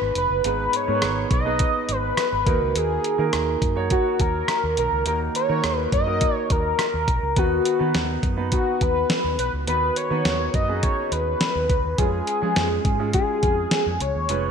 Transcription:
Already playing: grand piano G#2 B3 D#4 G#4 B4, analog synth lead B4
0.02 fingered electric bass G#1
0.15 fingered electric bass F1, analog synth lead B4, closed hi-hat
0.30 fingered electric bass F#1
0.44 fingered electric bass G#1, grand piano G#2 B3 D#4 G#4 B4, analog synth lead B4, closed hi-hat
0.73 analog synth lead C#5, closed hi-hat
0.87 fingered electric bass G#2, grand piano B3 D#4 G#4 A#4
0.95 grand piano B4
1.02 fingered electric bass G#1, cross-stick, closed hi-hat
1.31 fingered electric bass B1, analog synth lead D#5, kick, closed hi-hat
1.45 grand piano B3 D#4 G#4 B4
1.59 kick, closed hi-hat
1.89 fingered electric bass G#1, analog synth lead B4, closed hi-hat
2.17 cross-stick, closed hi-hat
2.33 fingered electric bass G#1
2.46 fingered electric bass D#2, grand piano D#3 A#3 D#4 F#4 A#4, kick, closed hi-hat
2.61 fingered electric bass C#2
2.76 fingered electric bass D#2, analog synth lead G#4, closed hi-hat
3.04 closed hi-hat
3.18 fingered electric bass D#3, grand piano A#3 D#4 F#4 A#4
3.33 fingered electric bass D#2, cross-stick, closed hi-hat
3.62 fingered electric bass F#2, kick, closed hi-hat
3.76 grand piano A#3 D#4 F#4 C#5
3.90 analog synth lead F#4, kick, closed hi-hat
4.20 fingered electric bass D#2, analog synth lead A#4, kick, closed hi-hat
4.48 cross-stick, closed hi-hat
4.64 fingered electric bass D#2
4.77 fingered electric bass B1, grand piano D#3, analog synth lead A#4, closed hi-hat
4.92 fingered electric bass C#2
5.05 fingered electric bass D#2, grand piano A#3 D#4 F#4 A#4, analog synth lead A#4, closed hi-hat
5.35 analog synth lead C#5, closed hi-hat
5.48 fingered electric bass D#3, grand piano A#3 D#4 F#4 A#4
5.64 fingered electric bass D#2, cross-stick, closed hi-hat
5.77 analog synth lead B4
5.92 fingered electric bass F#2, analog synth lead D#5, kick, closed hi-hat
6.06 grand piano A#3 D#4 F#4 A#4
6.21 kick, closed hi-hat
6.34 analog synth lead C#5
6.50 fingered electric bass D#2, analog synth lead A#4, kick, closed hi-hat
6.79 cross-stick, closed hi-hat
6.94 fingered electric bass D#2
7.08 fingered electric bass B1, kick, closed hi-hat
7.23 fingered electric bass C#2
7.36 fingered electric bass D#2, grand piano D#3 B3 D#4 F#4 B4, analog synth lead F#4, kick, closed hi-hat
7.65 closed hi-hat
7.79 fingered electric bass D#3, grand piano B3 D#4 F#4 B4
7.94 fingered electric bass D#2, snare, closed hi-hat
8.23 fingered electric bass F#2, kick, closed hi-hat
8.37 grand piano B3 D#4 F#4 B4
8.52 analog synth lead F#4, kick, closed hi-hat
8.81 fingered electric bass D#2, analog synth lead B4, kick, closed hi-hat
9.10 snare, closed hi-hat
9.24 fingered electric bass D#2
9.39 fingered electric bass B1, analog synth lead B4, closed hi-hat
9.53 fingered electric bass C#2
9.67 fingered electric bass D#2, grand piano D#3 B3 D#4 F#4 B4, analog synth lead B4, closed hi-hat
9.96 analog synth lead C#5, closed hi-hat
10.10 fingered electric bass D#3, grand piano B3 D#4 F#4 B4
10.25 fingered electric bass D#2, snare, closed hi-hat
10.54 fingered electric bass F#2, analog synth lead D#5, kick, closed hi-hat
10.68 grand piano B3 C#4 F#4 G#4
10.75 grand piano D#4
10.83 analog synth lead C#5, kick, closed hi-hat
11.12 fingered electric bass D#2, analog synth lead B4, closed hi-hat
11.41 snare, closed hi-hat
11.55 fingered electric bass D#2
11.70 fingered electric bass C#2, kick, closed hi-hat
11.84 fingered electric bass D#2
11.98 fingered electric bass F2, grand piano G#3 C#4 F4 G#4, analog synth lead G#4, kick, closed hi-hat
12.27 closed hi-hat
12.42 fingered electric bass F3, grand piano G#3 C#4 F4 G#4
12.56 fingered electric bass F2, snare, closed hi-hat
12.85 fingered electric bass G#2, kick, closed hi-hat
12.99 grand piano G#3 C#4 F4 G#4
13.13 analog synth lead G#4, kick, closed hi-hat
13.43 fingered electric bass F2, kick, closed hi-hat
13.71 snare, closed hi-hat
13.86 fingered electric bass F2
14.00 fingered electric bass C#2, analog synth lead C#5, closed hi-hat
14.15 fingered electric bass D#2
14.29 fingered electric bass F1, grand piano G#3 C#4 F4 B4, closed hi-hat

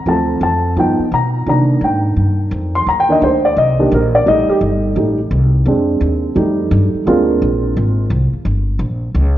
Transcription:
0.06 upright bass D2, upright piano F3 A3 C4 A5
0.41 upright bass F2, upright piano A5
0.77 upright bass G2, upright piano F3 B3 D#4 G5
0.99 muted upright bass stroke
1.12 upright bass B2, upright piano A#5
1.46 upright bass C3, upright piano D#3 A#3 D4 A#5
1.81 upright bass G#2, upright piano G5
2.16 upright bass G2
2.51 upright bass F2
2.75 upright piano C6
2.86 upright bass D#2, upright piano A#5
2.99 upright piano G5
3.08 upright piano D#3 A#3 D4 D#5
3.22 upright bass D2, upright piano C5
3.45 upright piano D5
3.56 upright bass C2, upright piano D#5
3.79 upright piano D#3 A#3 D4 G4
3.91 upright bass A#1, upright piano A#4
4.15 upright piano D5
4.26 upright bass A1, upright piano G3 A3 D#4 D#5
4.49 upright piano G4, muted upright bass stroke
4.61 upright bass G1
4.96 upright bass A1, upright piano G3 A3 D#4
5.31 upright bass C2
5.66 upright bass F2, upright piano G#3 C4 D4
6.01 upright bass D#2
6.36 upright bass F2, upright piano G3 A3 D#4
6.71 upright bass G2
6.94 muted upright bass stroke
7.06 upright bass D2, upright piano G#3 A#3 C4 D4 F4
7.42 upright bass A#1
7.77 upright bass G#1
8.10 upright bass C2
8.33 muted upright bass stroke
8.45 upright bass G1
8.79 upright bass A#1
9.15 upright bass C#2

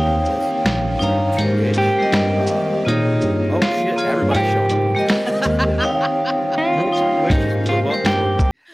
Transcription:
Already playing: tine electric piano D#2, ambient pad D#3 G3 A#3 C#4 F4, vibraphone D#4 C#5 F5 G5
0.25 shaker
0.65 tine electric piano A#1, finger snap, snare, closed hi-hat
0.99 tine electric piano G2, vibraphone D#4 C#5 F5, shaker
1.03 vibraphone A#5
1.37 tine electric piano G#2, vibraphone G#3 G4 A#4 C5, ambient pad C4 G4, closed hi-hat
1.74 closed hi-hat, shaker
1.78 clean electric guitar G4
1.98 vibraphone G3 G4 A#4
2.03 vibraphone D#5
2.12 tine electric piano G2, finger snap, snare, closed hi-hat
2.47 shaker
2.85 tine electric piano A#2, ambient pad C#3 F3 F4, vibraphone A#3 F4 G#4 C#5, clean electric guitar D#4, closed hi-hat
3.21 tine electric piano G2, shaker
3.62 clean electric guitar F4, finger snap, snare, closed hi-hat
3.96 vibraphone A#3 F4 G#4, shaker
4.00 vibraphone C#5
4.22 tine electric piano G2
4.31 tine electric piano G#2, ambient pad D#3 C4 G4, vibraphone G#3 G4, clean electric guitar G#4, closed hi-hat
4.36 clean electric guitar G4, vibraphone A#4 C5
4.69 tine electric piano G#2, closed hi-hat, shaker
4.95 vibraphone G#3 G4 A#4 D#5
5.08 finger snap, snare, closed hi-hat
5.43 tine electric piano D#2, shaker
5.81 ambient pad G3 A#3 C#4 F4, vibraphone D#4 C#5 F5 G5
6.58 clean electric guitar F4
6.92 vibraphone D#4 C#5 F5 G5
7.29 tine electric piano G#2, vibraphone G#3 G4 A#4 C5, ambient pad C4 G4, clean electric guitar D#4, kick, closed hi-hat
7.66 clean electric guitar F4, closed hi-hat, shaker
7.90 vibraphone G3 G4 A#4 C5
8.04 tine electric piano G2, clean electric guitar G4, finger snap, snare, closed hi-hat
8.39 kick, shaker

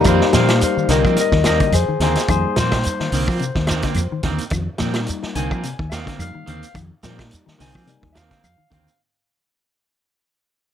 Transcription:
0.04 fingered electric bass F2, clean electric guitar D#3 A#3 C4, tine electric piano G3 A#3 D#4 E5, kick, closed hi-hat, claves, shekere
0.08 tine electric piano C5 F5
0.21 snare
0.33 fingered electric bass A#2, clean electric guitar D#3 F3 A#3 C4, tine electric piano C5 F5, snare, closed hi-hat, shekere
0.48 snare, closed hi-hat, claves, shekere
0.61 tine electric piano C5 F5, closed hi-hat, shekere
0.77 clean electric guitar D#3, muted fingered electric bass stroke, shekere
0.89 fingered electric bass C2, clean electric guitar D3 D#3 A#3 C4, tine electric piano A#4 D#5, snare, closed hi-hat, shekere
1.05 fingered electric bass F3, clean electric guitar A#3 C4, kick, claves, shekere
1.16 tine electric piano A#4, muted clean electric guitar stroke, closed hi-hat, shekere
1.21 tine electric piano D#5
1.31 fingered electric bass D#2, clean electric guitar D#3, kick, snare
1.44 clean electric guitar D#3 A#3 C4, tine electric piano G3 A#3 D#4 A#4 D#5, snare, closed hi-hat, claves, shekere
1.60 clean electric guitar D3, kick, closed hi-hat, shekere
1.72 fingered electric bass F2, tine electric piano G#4 C5, closed hi-hat, claves, shekere
1.89 clean electric guitar D#3, muted fingered electric bass stroke
2.00 fingered electric bass D#2, clean electric guitar D3 D#3 A#3 C4, tine electric piano G#4 C5, snare, closed hi-hat
2.15 snare, closed hi-hat, shekere
2.28 fingered electric bass F2, clean electric guitar D#3, tine electric piano G3 A#3 D#4 G#4 C5, kick, closed hi-hat, claves, shekere
2.56 fingered electric bass A#2, clean electric guitar D#3 F3 A#3 C4, tine electric piano B4, snare, closed hi-hat, shekere
2.60 tine electric piano C5
2.71 kick, snare, closed hi-hat, claves, shekere
2.83 closed hi-hat, shekere
2.99 clean electric guitar D#3, muted fingered electric bass stroke, snare, shekere
3.12 fingered electric bass C2, clean electric guitar D3 D#3 A#3 C4, open hi-hat, shekere
3.28 fingered electric bass F3, clean electric guitar A#3 C4, kick, claves, shekere
3.39 clean electric guitar C3, closed hi-hat, shekere
3.55 fingered electric bass D#2, clean electric guitar D#3, kick, snare
3.67 clean electric guitar D#3 A#3 C4, snare, closed hi-hat, claves, shekere
3.82 clean electric guitar D3 A#3 C4, kick, snare, closed hi-hat, shekere
3.94 fingered electric bass F2, closed hi-hat, claves, shekere
4.11 clean electric guitar D#3, muted fingered electric bass stroke
4.23 fingered electric bass D#2, clean electric guitar D3 D#3 A#3 C4, kick, snare, closed hi-hat
4.38 closed hi-hat, shekere
4.50 fingered electric bass F2, clean electric guitar D#3, kick, closed hi-hat, claves, shekere
4.78 fingered electric bass A#2, clean electric guitar D#3 F3 A#3, tine electric piano G3 A#3 D#4, snare, closed hi-hat, shekere
4.82 clean electric guitar C4
4.94 snare, closed hi-hat, claves, shekere
5.07 closed hi-hat, shekere
5.22 muted clean electric guitar stroke, muted fingered electric bass stroke, snare, shekere
5.35 fingered electric bass C2, clean electric guitar D3 D#3 A#3 C4, tine electric piano G#5, closed hi-hat, shekere
5.51 fingered electric bass F3, clean electric guitar A#3 C4, kick, claves, shekere
5.63 clean electric guitar C3, closed hi-hat, shekere
5.79 fingered electric bass D#2, clean electric guitar D#3, kick
5.90 clean electric guitar D#3 A#3, tine electric piano E5 F5, snare, closed hi-hat, claves, shekere
5.94 clean electric guitar C4
6.06 clean electric guitar D3 A#3 C4, kick, snare, closed hi-hat, shekere
6.19 fingered electric bass F2, tine electric piano G3 A#3 D#4 F5, closed hi-hat, claves, shekere
6.35 clean electric guitar D#3
6.46 fingered electric bass D#2, clean electric guitar D3 D#3 A#3 C4, tine electric piano F5, closed hi-hat
6.63 closed hi-hat, shekere
6.74 fingered electric bass F2, clean electric guitar D#3, kick, closed hi-hat, claves, shekere
7.03 fingered electric bass A#2, clean electric guitar D#3 F3 A#3 C4, tine electric piano G3 A#3 D#4, snare, closed hi-hat, shekere
7.19 kick, snare, closed hi-hat, claves, shekere
7.31 closed hi-hat, shekere
7.46 clean electric guitar D#3, muted fingered electric bass stroke, snare, shekere
7.59 fingered electric bass C2, clean electric guitar D3 D#3 C4, tine electric piano G#5, snare, open hi-hat, shekere
7.75 fingered electric bass F3, clean electric guitar A#3 C4, kick, claves, shekere
7.86 clean electric guitar C3, tine electric piano G3 A#3 D#4, closed hi-hat, shekere
8.02 fingered electric bass D#2, clean electric guitar D#3, kick
8.13 clean electric guitar D#3 A#3 C4, tine electric piano E5, snare, closed hi-hat
8.17 tine electric piano F5, claves, shekere
8.30 clean electric guitar D3 A#3 C4, kick, snare, closed hi-hat, shekere
8.44 fingered electric bass F2, tine electric piano F5, closed hi-hat, claves, shekere
8.58 clean electric guitar D#3
8.70 fingered electric bass D#2, clean electric guitar D3 D#3 A#3 C4, tine electric piano F5, kick, closed hi-hat
8.88 closed hi-hat, shekere

